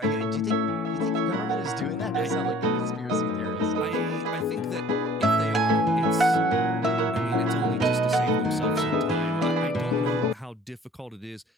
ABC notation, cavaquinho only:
X:1
M:4/4
L:1/16
Q:1/4=93
K:A
V:1 name="Cavaquinho"
[EAce] [Ace] z [Ace]2 [Ace] [EAce] [Ace] [E^Acf] [Acf] [EAcf] z2 [Acf] [EAcf] [Acf] | [^DAB^d] [ABd] z [ABd]2 [ABd] [DABd] [ABd] [EGB=d] [GBd] [EGBd] z2 [GBd] [EGBd] [GBd] | [EAce]2 [EAce] [EAce] z [Ace] [EAce] [Ace] [E^Acf]2 [EAcf] [EAcf] z [Acf] [EAcf] [Acf] | [^DAB^d]2 [DABd] [DABd] z [ABd] [DABd] [ABd] [EGB=d]2 [EGBd] [EGBd] z [GBd] [EGBd] [GBd] |]